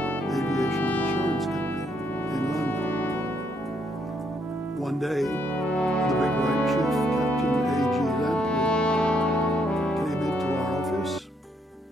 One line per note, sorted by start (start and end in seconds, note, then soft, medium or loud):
0.00 0.23 F#1 medium
0.00 0.23 F#3 loud
0.00 0.18 A3 medium
0.00 0.18 D4 medium
0.00 0.21 A4 loud
0.21 1.87 G1 medium
0.21 1.87 E3 medium
0.21 1.84 B3 medium
0.21 1.84 E4 medium
0.21 1.43 G4 loud
1.46 1.87 E4 medium
1.87 3.38 A1 medium
1.87 3.58 F#3 medium
1.87 3.53 A3 medium
1.87 2.62 D4 medium
1.87 4.35 F#4 medium
2.72 3.16 D4 medium
3.14 3.58 B3 medium
3.55 4.86 A1 medium
3.55 4.90 E3 medium
3.55 4.87 A3 medium
3.55 3.99 C#4 medium
3.97 4.39 D4 medium
4.39 4.80 E4 medium
4.81 5.21 F#4 medium
5.22 7.66 D2 medium
5.22 6.40 F#3 loud
5.22 7.65 A3 loud
5.22 6.45 F#4 loud
5.22 5.64 B4 medium
5.62 6.04 A4 medium
6.03 6.84 B4 loud
6.44 6.85 C#4 loud
6.44 6.86 C#5 medium
6.83 8.06 B3 loud
6.83 7.63 A4 medium
6.83 8.06 B4 loud
7.63 8.46 F#2 medium
7.63 8.43 B3 medium
7.63 8.03 G4 medium
8.04 9.68 A3 loud
8.04 8.46 F#4 medium
8.04 9.50 A4 loud
8.44 10.05 E2 medium
8.44 10.09 C#4 medium
8.44 8.85 E4 medium
8.86 9.27 G4 medium
9.26 9.66 F#4 medium
9.66 10.07 G3 loud
9.66 10.06 E4 medium
9.66 10.06 G4 medium
10.06 11.19 F#2 medium
10.06 11.19 F#3 loud
10.06 11.19 D4 medium
10.06 11.19 F#4 medium
10.06 10.85 A4 medium
10.86 11.19 F#4 medium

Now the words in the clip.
Aviation Insurance Company in London. One day, the big white chief, Captain A.G. Lamplugh, came into our office